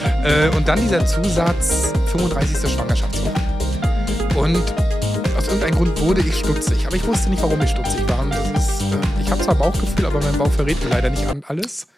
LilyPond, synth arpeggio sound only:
\new Staff \with { instrumentName = "Synth arpeggio sound" } { \time 4/4 \key c \minor \tempo 4 = 127 bes'16 c'16 c'16 bes'16 c'16 c'16 bes'16 c'16 c'16 bes'16 c'16 c'16 g'16 c'16 c'16 aes'16 | c'16 bes'16 c'16 c'16 c'16 c''16 c'16 d''2 r16 | aes'16 aes16 aes16 aes'16 aes16 aes16 aes'16 aes16 aes16 aes'16 aes16 aes16 g'16 aes16 aes16 g'16 | aes16 aes'16 aes16 aes16 aes16 f'16 aes16 ees'2 r16 |
g'16 g16 g16 g'16 g16 g16 g'16 g16 g16 g'16 g16 g16 f'16 g16 g16 f'16 | g16 g'16 g16 g16 g16 f'16 g16 d'2 r16 | }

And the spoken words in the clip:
Äh, und dann dieser Zusatz 35. Schwangerschaftswoche. Und aus irgendeinem Grund wurde ich stutzig. Aber ich wusste nicht, warum ich stutzig war. Und das ist, ähm, ich habe zwar Bauchgefühl, aber mein Bauch verrät mir leider nicht an alles.